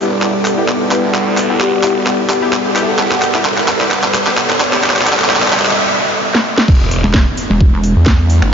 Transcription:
Already playing: detuned saw bass E1, ambient pad G3 B3 F#5, analog synth pad A4 D5, riser
0.00 synth stab B3 E4 G4
0.22 detuned saw bass F#1, clap
0.45 clap, open hi-hat
0.58 synth stab B3 E4 G4
0.68 clap
0.81 detuned saw bass E1
0.91 synth stab B3 E4 G4, vibraphone B4, clap, open hi-hat
1.04 detuned saw bass D2
1.14 clap
1.37 clap, open hi-hat
1.50 detuned saw bass E2, synth stab B3 E4 G4
1.60 vibraphone G4, clap
1.73 detuned saw bass E1
1.83 synth stab B3 E4 G4, clap, open hi-hat
2.07 clap
2.30 clap, open hi-hat
2.42 synth stab B3 E4 G4
2.53 clap
2.65 detuned saw bass E1
2.76 synth stab B3 E4 G4, clap, open hi-hat
2.88 detuned saw bass E1
2.99 detuned saw bass E1, clap
3.11 clap
3.22 clap, open hi-hat
3.35 synth stab B3 E4 G4, clap
3.45 detuned saw bass E1, clap
3.58 clap
3.68 clap, open hi-hat
3.81 synth stab B3 E4 G4, clap
3.91 detuned saw bass F#1, clap
4.04 clap
4.14 clap, open hi-hat
4.27 synth stab B3 E4 G4, clap
4.37 clap
4.50 detuned saw bass E1, clap
4.60 clap, open hi-hat
4.73 detuned saw bass D2, synth stab B3 E4 G4, clap
4.84 synth stab B3 E4 G4, clap
4.90 clap
4.96 clap
5.01 clap
5.07 synth stab B3 E4 G4, clap, open hi-hat
5.13 clap
5.19 detuned saw bass E2, clap
5.24 clap
5.30 synth stab B3 E4 G4, clap
5.36 clap
5.42 clap
5.47 clap
5.53 synth stab B3 E4 G4, clap, open hi-hat
5.59 clap
5.65 clap
5.71 clap
6.35 snare
6.58 snare
6.68 detuned saw bass E1, ambient pad G3 B3 E4, kick, crash, impact
6.91 open hi-hat
7.04 wobble bass E1
7.14 kick, snare
7.37 open hi-hat
7.50 wobble bass E1
7.61 kick
7.84 open hi-hat
7.96 detuned saw bass E2
8.06 kick, snare
8.30 open hi-hat
8.42 detuned saw bass G1, finger snap

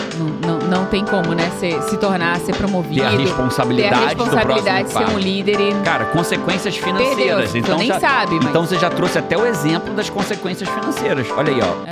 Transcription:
Already playing: tine electric piano A3 D4 G4 B4
0.11 hi-hat pedal, ride
0.28 fretless electric bass C2, high conga
0.43 tine electric piano A3 D4 G4 A4, kick, hi-hat pedal, ride, low conga
0.61 snare, ride, high conga
0.74 fretless electric bass C2, tine electric piano A3 D4 G4 B4, kick, hi-hat pedal, ride
1.07 tine electric piano A3 D4 G4 B4, muted fretless electric bass stroke, hi-hat pedal, ride
1.24 fretless electric bass C3, kick, ride, high conga
1.38 fretless electric bass G2, snare, hi-hat pedal, ride
1.70 fretless electric bass G2, tine electric piano A3 D4 G4 A4, hi-hat pedal, ride
1.88 kick, ride
2.03 hi-hat pedal, ride, high conga
2.20 fretless electric bass C3
2.35 fretless electric bass E2, kick, hi-hat pedal, ride
2.53 fretless electric bass C3, snare, high conga
2.66 tine electric piano G5, hi-hat pedal, ride, high conga
2.84 fretless electric bass C2, high conga
2.98 tine electric piano A3 D4 G4 B4 E5, kick, hi-hat pedal, ride, low conga
3.16 snare, ride, low conga
3.30 fretless electric bass C2, tine electric piano A3 D4 G4 B4, kick, hi-hat pedal, ride
3.49 snare
3.62 tine electric piano A3 D4 G4 A4, muted fretless electric bass stroke, hi-hat pedal, ride
3.80 fretless electric bass C3, ride, high conga
3.94 fretless electric bass G2, snare, hi-hat pedal, ride
4.25 fretless electric bass G2, tine electric piano A3 D4 G4 B4, hi-hat pedal, ride
4.43 kick
4.57 hi-hat pedal, ride, high conga
4.76 fretless electric bass C3
4.90 fretless electric bass E2, hi-hat pedal, ride
5.07 fretless electric bass C3, snare, ride, high conga
5.22 hi-hat pedal, ride
5.39 fretless electric bass C2, high conga
5.53 tine electric piano A3 D4 G4 D5, kick, hi-hat pedal, ride, low conga
5.71 snare, ride, high conga
5.85 fretless electric bass C2, tine electric piano A3 D4 G4 D5, kick, hi-hat pedal, ride
6.17 tine electric piano A3 D4 G4 C5, muted fretless electric bass stroke, hi-hat pedal, ride
6.35 fretless electric bass C3, kick, ride, high conga
6.49 fretless electric bass G2, snare, hi-hat pedal, ride
6.81 fretless electric bass G2, tine electric piano A3 D4 G4 C5, hi-hat pedal, ride, low conga
6.98 kick, ride
7.13 hi-hat pedal, ride, high conga
7.30 fretless electric bass C3
7.45 fretless electric bass E2, kick, hi-hat pedal, ride
7.62 fretless electric bass C3, snare, high conga
7.78 snare, hi-hat pedal, ride
7.94 fretless electric bass C2, high conga
8.09 tine electric piano A3 D4 G4 C5, kick, hi-hat pedal, ride, low conga
8.26 snare, ride, high conga
8.41 fretless electric bass C2, tine electric piano A3 D4 G4 B4, kick, hi-hat pedal, ride
8.73 tine electric piano A3 D4 G4 D5, muted fretless electric bass stroke, hi-hat pedal, ride
8.90 fretless electric bass C3, ride, high conga
9.05 fretless electric bass G2, snare, hi-hat pedal, ride
9.37 fretless electric bass G2, tine electric piano A3 D4 G4 B4, snare, hi-hat pedal, ride
9.54 kick
9.69 hi-hat pedal, ride, high conga
9.87 fretless electric bass C3
10.01 fretless electric bass E2, snare, hi-hat pedal, ride
10.18 fretless electric bass C3, snare, ride, high conga
10.33 hi-hat pedal, ride
10.50 fretless electric bass C2
10.65 tine electric piano A3 D4 G4 C5, kick, hi-hat pedal, ride
10.82 ride, high conga
10.97 fretless electric bass C2, tine electric piano A3 D4 G4 A4, kick, hi-hat pedal, ride
11.16 snare
11.29 tine electric piano A3 D4 G4 B4, muted fretless electric bass stroke, hi-hat pedal, ride
11.46 fretless electric bass C3, kick, ride, high conga
11.61 fretless electric bass G2, snare, hi-hat pedal, ride

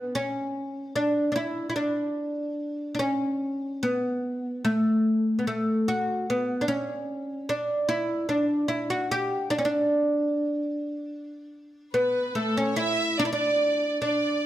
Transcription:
Already playing: oud B3
0.15 oud C#4
0.96 oud D4
1.32 oud D4 E4
1.70 oud E4
1.76 oud D4
2.95 oud D4
2.99 oud C#4
3.83 oud B3
4.65 oud A3
5.39 oud B3
5.47 oud A3
5.88 oud F#4
6.30 oud B3
6.61 oud D4
6.68 oud C#4
7.49 oud D4
7.89 oud E4
8.29 oud D4
8.68 oud E4
8.90 oud F#4
9.11 oud G4
9.50 oud D4
9.58 oud C#4
9.65 oud D4
11.94 oud B3, violin section B4
12.35 oud A3, violin section A4
12.57 oud C#4, violin section C#5
12.76 oud E4, violin section E5
13.18 oud D4, violin section D5
13.25 oud E4
13.33 oud D4, violin section D5
14.01 oud D4, violin section D5

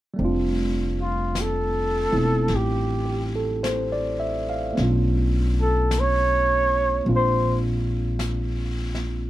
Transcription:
0.14 tine electric piano G3 A3
0.19 upright bass F1, tine electric piano C4 D4, brush sweep
0.25 tine electric piano F4
1.02 flugelhorn F4
1.35 brush sweep, snare, hi-hat pedal
1.41 flugelhorn A4
2.09 upright bass E1, tine electric piano A3 C4 E4
2.48 upright bass A1, brush sweep, snare
2.56 flugelhorn G4
3.06 tine electric piano G4
3.36 tine electric piano A4
3.63 tine electric piano C5, brush sweep, snare, hi-hat pedal
3.92 tine electric piano D5
4.20 tine electric piano E5
4.49 tine electric piano F5
4.73 tine electric piano A3 B3
4.77 upright bass B1, tine electric piano C#4 D4, brush sweep, snare
4.83 tine electric piano F4
5.62 flugelhorn A4
5.91 brush sweep, snare, hi-hat pedal
6.00 flugelhorn C#5
7.05 upright bass A#1, tine electric piano G#3 A#3 C4 D4, brush sweep
7.09 tine electric piano F4
7.15 flugelhorn C5
8.19 brush sweep, snare, hi-hat pedal
8.95 snare

